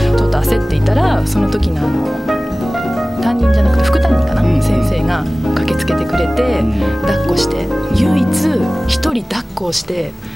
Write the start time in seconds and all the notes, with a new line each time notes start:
Already playing: G#1 C#5
0.00 C#4 F4 G#4
0.12 C#4 F4 G#4 A#4
0.45 C#4 F4 G#4 C5
0.69 G#1
0.80 C4 D#4 G#4
1.02 C4 D#4 A#4
1.35 C4 D#4 G#4
1.60 D#2
1.81 C4 D#4 A#4
1.93 C4 D#4 G#4
2.06 C5
2.26 C4 D#4 G#4 D#5
2.50 F#1
2.60 A#3 C#4 F#4
2.74 F5
2.84 A#3 C#4 F#4
2.97 D#5
3.17 A#3 C#4 F#4
3.41 C#2 C#5
3.62 A#3 C#4 F#4 C5
3.75 A#3 C#4 F#4 C#5
3.88 C#5
4.08 A#3 C#4 F#4 D#5
4.19 D#5
4.27 D#5
4.31 G#1 D#5
4.42 C4 D#4 G#4 D#5
4.50 D#5
4.56 D#5
4.64 C4 D#4 G#4 D#5
4.72 D#5
4.78 D#5
4.86 D#5
4.98 C4 D#4 G#4
5.22 D#2
5.44 C4 D#4 G#4
5.56 C4 D#4 G#4
5.68 C5
5.90 C4 D#4 G#4 D#5
6.12 C#2 F5
6.24 C#4 D#4 G#4
6.36 D#5
6.47 C#4 D#4 G#4
6.80 C#4 D#4 G#4 C5
7.03 G#1 C#5
7.25 C#4 D#4 F4
7.36 C#4 D#4 G#4 A#4
7.69 C#4 D#4 G#4 C5
7.78 C5
7.86 C5
7.93 F#2 C5
8.02 A#3 C#4 F#4 C5
8.09 C5
8.17 C5
8.25 A#3 C#4 D#4 C5
8.32 C5
8.39 C5
8.46 C5
8.54 C5
8.59 A#3 C#4 F#4 C5
8.69 C5
8.76 C5
8.83 C#2 C5
8.91 C5
9.04 A#3 C#4 F#4